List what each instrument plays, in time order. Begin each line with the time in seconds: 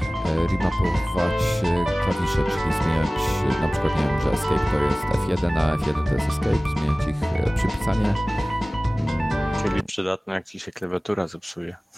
0.01 fingered electric bass A1, steel-string acoustic guitar E3 A3, clean electric guitar C5, muted steel-string acoustic guitar stroke, kick, shekere
0.06 steel-string acoustic guitar C4 E4
0.14 clean electric guitar C6, snare
0.25 steel-string acoustic guitar A3, snare, low agogo, shekere
0.37 fingered electric bass A1, clean electric guitar C6
0.48 steel-string acoustic guitar C4, clean electric guitar C5, kick, shekere
0.60 clean electric guitar A5, snare, low agogo
0.72 steel-string acoustic guitar E4, clean electric guitar C6, shekere
0.84 clean electric guitar B5, snare
0.94 steel-string acoustic guitar C4, clean electric guitar C5, kick, snare, low agogo, shekere
1.07 clean electric guitar C6
1.17 steel-string acoustic guitar A3, tenor saxophone A3, horn section A4 C5, snare, low agogo, shekere
1.30 fingered electric bass A1, clean electric guitar C6
1.41 fingered electric bass A2, steel-string acoustic guitar C4, clean electric guitar C5, kick, shekere
1.54 snare
1.64 fingered electric bass F#1, steel-string acoustic guitar E4, clean electric guitar A5, low agogo, shekere
1.76 clean electric guitar B5
1.86 fingered electric bass G1, steel-string acoustic guitar G2 D3 B3 D4, tenor saxophone B3, horn section B4 D5, clean electric guitar B4, kick, shekere
1.90 steel-string acoustic guitar G4
2.00 clean electric guitar B5
2.10 tenor saxophone G3, steel-string acoustic guitar B3, horn section G4 B4, snare, low agogo, shekere
2.23 fingered electric bass G1, clean electric guitar B5
2.34 steel-string acoustic guitar D4, clean electric guitar B4, kick, shekere
2.46 clean electric guitar G5, snare, low agogo
2.55 tenor saxophone F#3, horn section F#4 A4, clean electric guitar B5, shekere
2.70 clean electric guitar A5, snare
2.80 steel-string acoustic guitar B3, clean electric guitar B4, kick, snare, low agogo, shekere
2.93 steel-string acoustic guitar D4, horn section B4, clean electric guitar B5
2.99 tenor saxophone G3, horn section A4
3.03 tenor saxophone D3, steel-string acoustic guitar B3, horn section F#4, snare, low agogo, shekere
3.16 fingered electric bass G1, clean electric guitar B5, snare
3.26 fingered electric bass G2, steel-string acoustic guitar D4, clean electric guitar B4, kick, shekere
3.49 fingered electric bass E1, steel-string acoustic guitar G4, clean electric guitar G5, snare, low agogo, shekere
3.63 clean electric guitar A5
3.71 fingered electric bass G1, steel-string acoustic guitar G2, tenor saxophone D3, horn section G4, clean electric guitar B4, kick, shekere
3.75 horn section D4
3.86 clean electric guitar B5, snare
3.96 steel-string acoustic guitar B3, snare, low agogo, shekere
4.09 fingered electric bass G1, clean electric guitar B5
4.20 steel-string acoustic guitar D4, clean electric guitar B4, kick, snare, shekere
4.33 clean electric guitar G5, snare, low agogo
4.42 tenor saxophone D3, horn section F#4 A4, clean electric guitar B5, shekere
4.56 clean electric guitar A5, snare
4.66 clean electric guitar B4, muted steel-string acoustic guitar stroke, kick, snare, low agogo, shekere
4.79 clean electric guitar B5
4.90 steel-string acoustic guitar B3, snare, low agogo, shekere
5.02 fingered electric bass G1, clean electric guitar B5
5.13 fingered electric bass G2, steel-string acoustic guitar D4, clean electric guitar B4, kick, shekere
5.37 fingered electric bass C2, steel-string acoustic guitar G4, low agogo, shekere
5.49 clean electric guitar A5
5.60 fingered electric bass D2, steel-string acoustic guitar D3 D4 F#4 A4, clean electric guitar D5, kick, shekere
5.71 clean electric guitar D6
5.82 steel-string acoustic guitar F#4, snare, low agogo, shekere
5.95 fingered electric bass D2, clean electric guitar D6
6.06 steel-string acoustic guitar A4, clean electric guitar D5, kick, shekere
6.18 clean electric guitar E5, snare, low agogo
6.30 steel-string acoustic guitar A4, clean electric guitar D6, shekere
6.42 clean electric guitar F#5, snare
6.52 steel-string acoustic guitar A4, muted clean electric guitar stroke, kick, snare, low agogo, shekere
6.65 clean electric guitar D6
6.75 steel-string acoustic guitar F#4, snare, low agogo, shekere
6.88 fingered electric bass D2, clean electric guitar D6, snare
6.99 fingered electric bass D3, steel-string acoustic guitar A4, clean electric guitar D5, kick, shekere
7.22 fingered electric bass E2, steel-string acoustic guitar A4, clean electric guitar E5, snare, low agogo
7.35 clean electric guitar F#5
7.45 fingered electric bass A1, steel-string acoustic guitar A2 A3 C4 E4 B4, clean electric guitar B4, kick, shekere
7.58 clean electric guitar B5, snare
7.68 steel-string acoustic guitar C4, snare, low agogo, shekere
7.81 fingered electric bass A1, clean electric guitar B5
7.92 steel-string acoustic guitar E4, clean electric guitar B4, kick, snare, shekere
8.04 clean electric guitar C5, snare, low agogo
8.15 steel-string acoustic guitar B4, clean electric guitar B5, shekere
8.27 clean electric guitar A5, snare
8.38 steel-string acoustic guitar E4, clean electric guitar B4, kick, snare, low agogo, shekere
8.50 clean electric guitar B5
8.61 steel-string acoustic guitar C4, snare, low agogo, shekere
8.73 fingered electric bass A1, clean electric guitar B5
8.84 fingered electric bass A2, steel-string acoustic guitar E4, clean electric guitar B4, kick, shekere
8.96 snare
9.07 fingered electric bass F#1, steel-string acoustic guitar B4, clean electric guitar C5, low agogo, shekere
9.20 clean electric guitar A5
9.30 fingered electric bass G1, steel-string acoustic guitar G2, horn section D4 G4, clean electric guitar B4, kick, shekere
9.35 tenor saxophone D3
9.44 muted clean electric guitar stroke
9.53 steel-string acoustic guitar D4, clean electric guitar B4, snare, low agogo, shekere
9.66 fingered electric bass G1, horn section F#4 A4, shekere
9.71 tenor saxophone F#3
9.77 clean electric guitar A5, kick